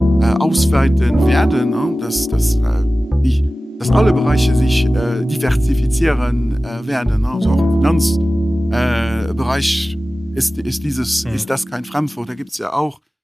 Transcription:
0.00 0.30 C#2 medium
0.00 1.08 F#3 medium
0.00 1.10 A3 medium
0.00 1.13 B3 medium
0.00 1.15 E4 medium
0.58 0.73 D2 medium
0.75 1.10 C#2 loud
1.10 3.86 A3 medium
1.10 3.84 D4 medium
1.14 1.49 D2 medium
1.14 3.87 C#4 medium
1.19 3.89 E4 medium
1.19 3.90 F#4 medium
2.16 2.22 A1 soft
2.32 3.02 A1 medium
3.12 3.46 C#2 medium
3.85 6.99 B2 medium
3.85 7.01 A3 medium
3.90 4.10 B1 medium
3.90 7.02 C4 medium
3.90 7.04 D#4 medium
3.97 7.06 F#4 medium
4.29 4.99 B1 medium
5.48 6.62 A1 medium
7.06 7.26 G1 medium
7.33 11.35 F#3 medium
7.42 11.37 D2 medium
7.42 11.43 A3 medium
7.50 11.52 C#4 medium
7.59 11.60 E4 medium

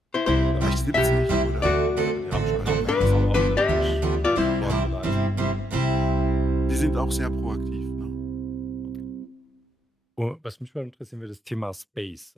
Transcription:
0.14 0.26 E4 medium
0.14 0.25 C5 medium
0.26 0.82 C2 medium
0.26 0.49 C3 medium
0.26 0.49 G3 medium
0.26 0.49 C4 medium
0.26 0.49 E4 medium
0.26 0.80 E4 medium
0.26 0.49 G4 medium
0.26 0.79 C5 medium
0.61 0.72 C3 medium
0.61 0.72 G3 medium
0.61 0.73 C4 medium
0.61 0.73 E4 medium
0.61 0.73 G4 medium
0.94 1.24 B1 medium
0.94 1.16 C3 medium
0.94 1.17 G3 medium
0.94 1.17 C4 medium
0.94 1.17 E4 medium
0.94 1.17 G4 medium
0.94 1.48 G4 medium
0.94 1.47 E5 loud
1.29 1.58 C2 medium
1.29 1.41 C3 medium
1.29 1.41 G3 medium
1.29 1.41 C4 medium
1.29 1.41 E4 medium
1.29 1.41 G4 medium
1.62 2.18 D2 medium
1.62 1.85 D3 medium
1.62 1.85 A3 medium
1.62 1.85 C4 medium
1.62 1.85 F#4 medium
1.62 2.29 F#4 medium
1.62 1.85 A4 medium
1.62 2.27 D5 medium
1.97 2.09 D3 medium
1.97 2.09 A3 medium
1.97 2.09 C4 medium
1.97 2.09 F#4 medium
1.97 2.09 A4 medium
2.31 2.87 A1 medium
2.31 2.53 D3 medium
2.31 2.53 A3 medium
2.31 2.54 C4 medium
2.31 2.54 F#4 medium
2.31 2.54 A4 medium
2.66 2.77 D3 medium
2.66 2.78 A3 medium
2.66 2.78 C4 medium
2.66 2.78 F#4 medium
2.66 2.78 A4 medium
2.89 3.31 D4 medium
2.89 3.31 B4 loud
3.00 3.55 G1 medium
3.00 3.22 D3 medium
3.00 3.22 F3 medium
3.00 3.22 B3 medium
3.00 3.22 D4 medium
3.00 3.22 G4 medium
3.34 3.45 D3 medium
3.34 3.46 F3 medium
3.34 3.46 B3 medium
3.34 3.55 D4 medium
3.34 3.46 D4 medium
3.34 3.46 G4 medium
3.34 3.57 B4 medium
3.57 4.21 G4 medium
3.57 4.10 E5 loud
3.68 4.23 D2 medium
3.68 3.90 D3 medium
3.68 3.90 F3 medium
3.68 3.90 B3 medium
3.68 3.90 D4 medium
3.68 3.90 G4 medium
4.02 4.13 D3 medium
4.02 4.14 F3 medium
4.02 4.14 B3 medium
4.02 4.14 D4 medium
4.02 4.14 G4 medium
4.10 4.24 D5 loud
4.25 4.36 F4 medium
4.25 4.38 D5 medium
4.36 4.91 C2 medium
4.36 4.58 C3 medium
4.36 4.58 G3 medium
4.36 4.58 C4 medium
4.36 4.58 E4 medium
4.36 5.35 E4 medium
4.36 4.58 G4 medium
4.36 5.39 C5 medium
4.70 4.81 C3 medium
4.70 4.81 G3 medium
4.70 4.82 C4 medium
4.70 4.82 E4 medium
4.70 4.82 G4 medium
5.03 5.59 G1 medium
5.03 5.25 C3 medium
5.03 5.26 G3 medium
5.03 5.26 C4 medium
5.03 5.26 E4 medium
5.03 5.26 G4 medium
5.37 5.49 C3 medium
5.37 5.50 G3 medium
5.37 5.50 C4 medium
5.37 5.50 E4 medium
5.37 5.50 G4 medium
5.71 9.06 C2 medium
5.71 9.21 C3 medium
5.71 9.21 G3 medium
5.71 9.22 C4 medium
5.71 9.23 E4 medium
5.71 9.24 G4 medium

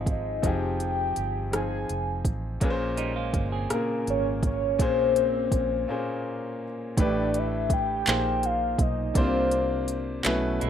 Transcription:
0.00 0.39 G#1 medium
0.00 0.42 F3 medium
0.00 0.58 G#3 medium
0.00 0.43 C4 medium
0.00 0.44 D#4 medium
0.00 0.58 F4 medium
0.00 0.45 G4 medium
0.00 0.46 G#4 medium
0.06 kick medium
0.06 closed hi-hat soft
0.12 0.48 D#5 medium
0.42 1.12 F1 loud
0.42 1.18 F3 medium
0.42 1.18 C4 medium
0.42 1.18 D#4 medium
0.42 1.19 G4 medium
0.42 1.19 G#4 medium
0.42 kick loud
0.42 closed hi-hat medium
0.47 1.54 G5 loud
0.80 closed hi-hat soft
1.16 1.85 G1 medium
1.16 closed hi-hat soft
1.51 2.26 F3 medium
1.51 2.27 C4 medium
1.51 2.27 D#4 medium
1.51 2.28 F4 soft
1.51 2.28 G#4 medium
1.51 cross-stick loud
1.51 closed hi-hat medium
1.56 2.31 G#5 loud
1.89 2.22 F1 medium
1.89 closed hi-hat soft
2.25 2.58 A1 medium
2.25 kick medium
2.25 closed hi-hat soft
2.60 3.30 A#1 loud
2.60 3.36 A#2 medium
2.60 3.36 A#3 medium
2.60 3.37 C#4 medium
2.60 3.37 G#4 medium
2.60 2.69 B4 medium
2.60 kick loud
2.60 closed hi-hat medium
2.70 3.41 C5 loud
2.97 3.15 G3 medium
2.97 3.15 D#4 medium
2.97 closed hi-hat soft
3.16 3.51 G#3 medium
3.16 3.50 F4 medium
3.34 3.67 G1 loud
3.34 kick medium
3.34 closed hi-hat soft
3.52 4.57 C4 medium
3.52 4.57 G#4 medium
3.70 4.45 A#2 medium
3.70 4.46 C#3 medium
3.70 4.45 A#3 medium
3.70 4.46 G#4 medium
3.70 4.47 A#4 medium
3.70 cross-stick loud
3.70 closed hi-hat medium
4.07 4.80 G#1 medium
4.07 4.42 C#5 loud
4.07 closed hi-hat soft
4.43 4.84 C#5 loud
4.43 kick loud
4.43 closed hi-hat soft
4.79 5.48 A#1 loud
4.79 5.54 A#2 medium
4.79 5.54 A#3 medium
4.79 5.55 C#4 medium
4.79 5.55 G#4 medium
4.79 5.55 C5 medium
4.79 6.26 C5 loud
4.79 kick loud
4.79 closed hi-hat medium
5.16 closed hi-hat medium
5.52 5.85 A#1 medium
5.52 kick medium
5.52 closed hi-hat soft
5.88 6.63 A#2 medium
5.88 6.64 A#3 medium
5.88 6.64 C#4 medium
5.88 6.64 G#4 medium
5.88 6.65 C5 medium
6.97 8.03 A1 loud
6.97 7.72 A2 medium
6.97 7.73 A3 medium
6.97 7.73 D4 medium
6.97 7.74 G4 medium
6.97 7.74 B4 loud
6.97 kick loud
6.97 closed hi-hat medium
7.01 7.40 D5 loud
7.34 closed hi-hat medium
7.39 7.73 E5 loud
7.70 8.47 G5 loud
7.70 kick loud
7.70 closed hi-hat medium
8.06 8.76 A#1 loud
8.06 8.81 A#2 medium
8.06 8.82 A#3 medium
8.06 8.82 D#4 medium
8.06 8.83 G#4 medium
8.06 8.83 C5 medium
8.06 clap loud
8.06 closed hi-hat medium
8.43 8.83 F5 loud
8.43 closed hi-hat soft
8.79 9.12 B1 loud
8.79 9.19 D#5 medium
8.79 kick loud
8.79 closed hi-hat soft
9.14 10.21 C2 loud
9.14 9.90 C3 medium
9.14 9.90 A#3 medium
9.14 9.91 D4 medium
9.14 9.23 E4 medium
9.14 9.91 C5 loud
9.14 9.98 C5 loud
9.14 kick loud
9.14 closed hi-hat medium
9.23 9.94 F4 medium
9.51 closed hi-hat medium
9.88 closed hi-hat medium
10.23 10.58 B1 loud
10.23 10.69 B2 medium
10.23 10.69 A3 medium
10.23 10.69 C#4 medium
10.23 10.69 E4 medium
10.23 10.69 B4 loud
10.23 clap loud
10.23 closed hi-hat medium
10.61 10.69 B1 medium
10.61 10.69 G#3 medium
10.61 10.69 E4 medium
10.61 closed hi-hat medium

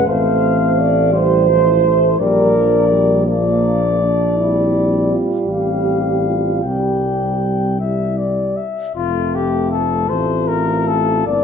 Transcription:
0.06 2.15 A1 medium
0.06 1.14 A3 medium
0.06 1.16 C4 medium
0.06 0.77 C5 medium
0.06 1.11 F5 medium
0.78 1.13 D5 medium
1.12 1.50 G3 medium
1.12 2.21 E4 medium
1.12 2.20 C5 medium
1.49 1.87 F3 soft
1.85 2.19 A3 medium
2.19 5.14 A#1 medium
2.19 2.57 G3 medium
2.19 4.08 D4 medium
2.19 3.24 A#4 medium
2.19 3.25 D5 soft
2.55 2.93 F3 soft
2.91 3.29 G3 soft
3.26 4.09 F3 soft
3.26 3.99 A#3 medium
3.26 5.14 D5 soft
4.00 4.37 D4 medium
4.37 6.60 G3 soft
4.37 5.43 C4 soft
4.37 5.10 E4 medium
5.10 5.47 F4 medium
5.46 6.65 A1 soft
5.46 6.63 C4 soft
5.46 6.25 G4 medium
5.46 6.60 F5 soft
6.24 6.63 F4 soft
6.62 8.61 C2 soft
6.62 7.78 G3 soft
6.62 7.81 C4 soft
6.62 7.80 G4 medium
6.62 7.77 G5 soft
7.80 8.60 G3 soft
7.80 8.62 E4 soft
7.80 8.19 E5 soft
8.17 8.58 D5 soft
8.56 8.94 E5 soft
8.95 10.10 F1 soft
8.95 10.05 A3 soft
8.95 10.05 C4 soft
8.95 9.36 F4 medium
8.95 10.06 F4 soft
9.35 9.70 G4 soft
9.71 10.10 A4 medium
10.08 11.26 A1 soft
10.08 11.29 A3 soft
10.08 11.25 C4 soft
10.08 11.24 F4 soft
10.08 10.49 C5 medium
10.48 10.89 A#4 medium
10.87 11.26 A4 medium
11.26 11.44 G1 soft
11.26 11.44 A#3 soft
11.26 11.44 C4 soft
11.26 11.44 E4 soft
11.26 11.44 D5 medium

